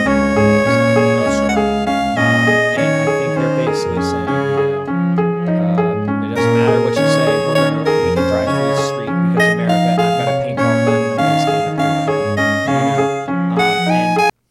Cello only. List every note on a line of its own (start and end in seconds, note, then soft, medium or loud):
0.06 0.19 C#2 medium
0.36 0.62 G#2 medium
0.66 1.18 A#2 medium
1.26 1.91 C#2 medium
2.01 2.14 C#2 medium
2.16 2.42 A#2 medium
2.76 3.15 D#3 medium
3.22 3.74 D#3 medium
3.82 4.21 F2 medium
4.28 4.53 C#3 medium
4.87 5.26 F3 medium
5.32 5.84 F3 medium
5.92 6.31 G#2 medium
6.38 6.63 A#2 medium
6.98 7.37 D#3 medium
7.43 7.94 D#3 medium
8.02 8.41 F2 medium
8.48 8.73 C#3 loud
9.07 9.46 F3 medium
9.53 10.04 F3 medium
10.13 10.52 C3 medium
10.58 10.84 A#2 medium
11.18 11.57 D#3 medium
11.63 12.14 D#3 medium
12.24 12.62 G#2 medium
12.67 12.93 C#3 medium
13.28 13.66 F3 medium
13.72 14.24 F3 medium